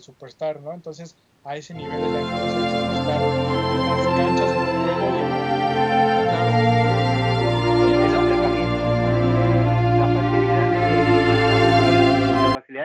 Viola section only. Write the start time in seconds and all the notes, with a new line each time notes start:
1.77 A3 C4
2.93 C4 D4
3.51 E4
4.07 F4
4.63 E4
5.18 A3 D4
5.74 C4
6.31 A#3 D4
6.87 C4
7.44 D4 F4
8.53 A#3 D4
9.09 C4
9.65 D4
10.74 D4 F4
11.28 G4
11.81 C4
12.36 C4